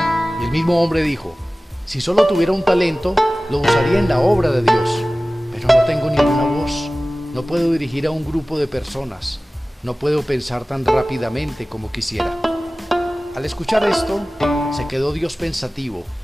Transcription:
Already playing: koto A2 E3 A3 A#3 E4, shamisen A4
2.18 shamisen D5
2.49 shamisen A#4
2.67 shamisen A#4
2.94 shamisen A4
3.17 shamisen A4
3.64 koto A#2
3.68 shamisen A#4
4.24 shamisen A4
4.68 shamisen A4
5.69 shamisen E5
6.17 koto D3, shamisen D5
10.88 shamisen A4
12.20 shamisen F4
12.44 shamisen E4
12.91 shamisen F4
13.69 shamisen A5
13.75 shamisen E5 F5
13.82 shamisen A#4 D5
13.87 shamisen A4
13.91 shamisen E4 F4
14.40 koto D3, shamisen D4

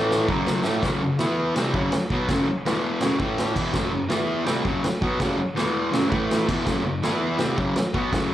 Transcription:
Already playing: distorted electric guitar A2 E3 A3
0.11 snare
0.27 distorted electric guitar F#2 C#3 F#3, kick
0.47 snare
0.63 distorted electric guitar A2 E3 A3, snare
0.82 distorted electric guitar F#2 C#3 F#3, kick, snare, crash
1.02 distorted electric guitar F#2 C#3
1.19 distorted electric guitar E3 B3 E4, snare, crash
1.56 distorted electric guitar C3 G3 C4, snare, crash
1.74 distorted electric guitar F#2 C#3 F#3, kick
1.92 muted distorted electric guitar stroke, snare, crash
2.10 distorted electric guitar B2 F#3 B3, kick
2.29 distorted electric guitar F#2 C#3 F#3, kick, snare, crash
2.47 muted distorted electric guitar stroke
2.65 distorted electric guitar E2 B2 E3, snare, crash
3.01 distorted electric guitar F#2 C#3 F#3, snare, crash
3.19 distorted electric guitar A2 E3 A3, kick
3.38 snare, crash
3.55 distorted electric guitar E2 B2 E3, kick, crash
3.73 distorted electric guitar F#2 C#3 F#3, kick, snare, crash
3.91 distorted electric guitar F#2 C#3
4.09 distorted electric guitar E3 B3 E4, snare, crash
4.45 distorted electric guitar C3 G3 C4, snare, crash
4.64 distorted electric guitar F#2 C#3 F#3, kick
4.84 muted distorted electric guitar stroke, snare, crash
5.01 distorted electric guitar B2 F#3 B3, kick
5.19 distorted electric guitar F#2 C#3 F#3, kick, snare, crash
5.38 muted distorted electric guitar stroke
5.55 distorted electric guitar E2 B2 E3, snare, crash
5.92 distorted electric guitar F#2 C#3 F#3, snare, crash
6.09 distorted electric guitar A2 E3 A3, kick
6.31 snare, crash
6.48 distorted electric guitar E2 B2 E3, kick, crash
6.66 distorted electric guitar F#2 C#3 F#3, kick, snare, crash
6.84 distorted electric guitar F#2 C#3
7.03 distorted electric guitar E3 B3 E4, snare, crash
7.39 distorted electric guitar C3 G3 C4, snare, crash
7.57 distorted electric guitar F#2 C#3 F#3, kick
7.76 muted distorted electric guitar stroke, snare, crash
7.93 distorted electric guitar B2 F#3 B3, kick
8.11 distorted electric guitar F#2 C#3 F#3, kick, snare, crash
8.30 muted distorted electric guitar stroke

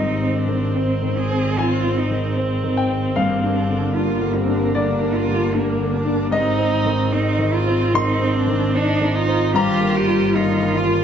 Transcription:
Already playing: double bass G#1, grand piano G#2 D#5, ambient pad D#3 G#4 C5, viola C4, cello D#4
0.22 grand piano C4
0.36 cello D4
0.47 grand piano D#3
0.75 grand piano C4, cello C4
1.02 grand piano D#3
1.17 cello G#4
1.30 grand piano C4
1.57 grand piano D#3 G#5, cello F4
1.84 grand piano C4
1.97 cello D#4
2.10 grand piano D#3
2.38 cello C4, grand piano C4
2.63 grand piano D#3
2.77 grand piano G5
2.90 grand piano C4
3.16 double bass G1, grand piano G2 F5, cello A#3, ambient pad D4 G4 A#4
3.43 grand piano D4
3.56 cello D4
3.69 grand piano D3
3.95 viola A#3, grand piano D4, cello F4
4.21 grand piano D3
4.35 cello C4
4.47 grand piano D4
4.73 grand piano D3 D5, cello D4
4.99 grand piano D4
5.15 cello F4
5.27 grand piano D3
5.54 cello A#3, grand piano D4
5.79 grand piano D3
5.94 cello D4
6.05 grand piano D4
6.31 double bass G#1, grand piano G#2 D#5, ambient pad D#3 G#4 C5, cello C4, viola D#4
6.58 grand piano C4
6.85 grand piano D#3
7.12 grand piano C4, viola C4, cello D#4
7.38 grand piano D#3
7.53 viola C4, cello F4
7.67 grand piano C4
7.94 grand piano D#3 C6, cello D#4
8.22 grand piano C4
8.35 cello D4
8.47 grand piano D#3
8.74 grand piano C4, viola D4, cello D#4
9.00 grand piano D#3
9.14 viola D#4, cello F4
9.28 grand piano C4
9.54 double bass G1, grand piano G2 A#5, viola F4, ambient pad F4 A#4, cello G4
9.80 grand piano A#3
9.95 cello F4, viola G4
10.08 grand piano G3
10.35 grand piano A#3, cello D#4, viola F4
10.63 grand piano G3
10.76 cello F4
10.88 grand piano A#3

